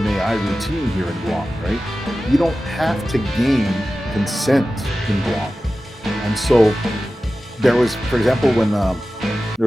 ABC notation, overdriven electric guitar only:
X:1
M:4/4
L:1/8
Q:1/4=151
K:Dlyd
V:1 name="Overdriven electric guitar" clef=bass
[A,,E,A,]8 | [E,,B,,E,]8 | [D,A,D]8 | [K:Amix] [A,,E,A,]2 [G,,D,G,] z3 [A,,E,A,]2 |
[A,,E,A,]2 [G,,D,G,] z3 [A,,E,A,]2 | [A,,E,A,]2 [G,,D,G,] z3 [A,,E,A,]2 |]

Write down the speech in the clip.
May I routine here in Guam, right? You don't have to gain consent in Guam, and so there was, for example, when um, there